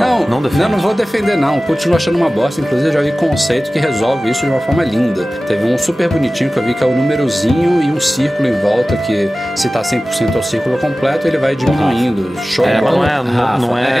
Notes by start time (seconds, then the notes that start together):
Already playing: G2 D3 D5
0.30 frame drum
0.53 G5, frame drum
0.76 frame drum
0.99 frame drum
1.23 F5, frame drum
1.46 E5
1.69 D5, frame drum
1.92 C5, frame drum
2.15 D5
2.39 C5
2.62 D5, frame drum
2.86 frame drum
3.09 frame drum
3.32 G2 D3 E5, frame drum
3.55 D5, frame drum
3.78 F5, frame drum
4.01 G5, frame drum
4.24 F5
4.48 E5, frame drum
4.72 frame drum
4.93 D5, frame drum
5.18 C5, frame drum
5.41 D5, frame drum
5.88 frame drum
6.11 E5, frame drum
6.34 D5, frame drum
6.58 F5, frame drum
6.72 F5
6.80 E5, frame drum
7.26 D5, frame drum
7.49 G5, frame drum
7.95 C5
8.18 D5, frame drum
8.88 G2 D3 E5, frame drum
9.12 D5, frame drum
9.35 F5, frame drum
9.58 G5, frame drum
9.82 F5
10.05 E5, frame drum
10.28 frame drum
10.51 D5, frame drum
10.74 C5, frame drum
10.97 D5, frame drum
11.44 frame drum
11.60 A5
11.67 G5, frame drum
11.90 frame drum
12.13 frame drum
12.36 F5, frame drum
12.59 E5
12.82 D5, frame drum
13.00 D5
13.06 C5, frame drum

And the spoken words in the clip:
Não, não defende. Não, não vou defender, não. Continuo achando uma bosta. Inclusive, eu já vi conceito que resolve isso de uma forma linda. Teve um super bonitinho que eu vi que é o númerozinho e um círculo em volta que se tá 100% é o círculo completo, ele vai diminuindo. Show é, não, é, não, não é...